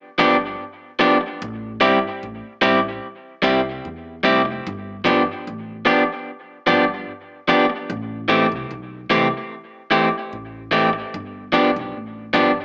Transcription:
0.18 upright bass G1, clean electric guitar F3 B3 D4 G4
0.99 clean electric guitar F3 B3 D4 G4
1.21 muted clean electric guitar stroke
1.42 upright bass A1
1.81 upright bass G1, clean electric guitar G3 C4 E4 G4
2.23 upright bass A1
2.62 upright bass A1, clean electric guitar G3 C4 E4 G4
3.42 upright bass C2, clean electric guitar G3 C4 E4 G4
3.85 upright bass E2
4.23 upright bass F1, clean electric guitar G3 C4 E4 G4
4.45 muted clean electric guitar stroke
4.67 upright bass G1
5.05 upright bass G1, clean electric guitar F3 B3 D4 G4
5.47 upright bass A1
5.85 clean electric guitar F3 B3 D4 G4
6.67 upright bass G1, clean electric guitar F3 B3 D4 G4
7.48 clean electric guitar F3 B3 D4 G4
7.70 muted clean electric guitar stroke
7.90 upright bass A1
8.28 clean electric guitar E3 A3 C4 G4
8.52 upright bass C2
8.71 upright bass B1
9.10 upright bass C2, clean electric guitar E3 A3 C4 G4
9.91 clean electric guitar E3 A3 C4 G4
10.33 upright bass A1
10.71 clean electric guitar E3 A3 C4 G4
10.93 muted clean electric guitar stroke
11.14 upright bass G1
11.52 clean electric guitar F3 B3 D4 G4
11.76 upright bass B1
11.95 upright bass A1
12.33 upright bass G1, clean electric guitar F3 B3 D4 G4

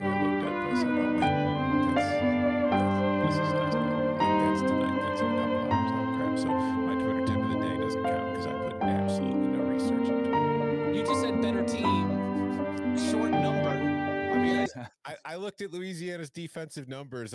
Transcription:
Already playing: upright piano G2 D5 B5, cello G4, viola G4
0.19 upright piano D4
0.45 cello F4, viola B4, upright piano D5
0.71 upright piano B3
0.83 cello D#4
0.97 upright piano D5
1.21 upright piano D3 G5, cello D4, viola B4
1.48 upright piano D5
1.58 cello C4, viola C5
1.71 upright piano D4
1.95 cello D4, viola D5, upright piano D5 F5
2.21 upright piano B3
2.46 upright piano D5
2.72 upright piano G2 G5, viola C5
2.97 upright piano C5
3.23 upright piano D#3
3.48 upright piano C5
3.72 upright piano A#3
3.96 upright piano C5
4.20 upright piano G3 A#5, cello D#4, viola C5
4.46 upright piano C5
4.59 cello C4
4.70 upright piano D#4
4.95 cello D4, upright piano C5
5.21 upright piano A#3
5.45 upright piano C5
5.71 upright piano A2 A#5, cello C4, viola C5
5.96 upright piano C5
6.23 upright piano D#4
6.49 upright piano C5 A5, viola C5
6.76 upright piano A3
7.02 upright piano C5
7.27 upright piano A2
7.53 upright piano D#4
7.78 upright piano A3
8.04 upright piano C5 F5
8.31 upright piano A3
8.57 upright piano C5
8.81 upright piano G2 G5, cello D4, viola A#4
9.08 upright piano D5
9.19 cello C4
9.33 upright piano D4
9.59 upright piano D5
9.84 upright piano A#3
10.09 upright piano D5
10.33 upright piano D3 A#5, cello A#3
10.60 upright piano D5
10.71 cello D4
10.85 upright piano D4
11.08 cello C4, upright piano D5 C6
11.34 upright piano A#3
11.48 cello B3
11.60 upright piano D5
11.83 upright piano G2 B5, viola G4
12.10 upright piano D5
12.34 upright piano D4
12.59 cello D4, upright piano D5
12.84 upright piano B3
12.97 cello D#4
13.08 upright piano D5
13.33 upright piano D3 G5, cello D4
13.57 upright piano D5
13.71 cello G4
13.81 upright piano D4
14.08 upright piano D5
14.33 upright piano B3
14.58 upright piano D5

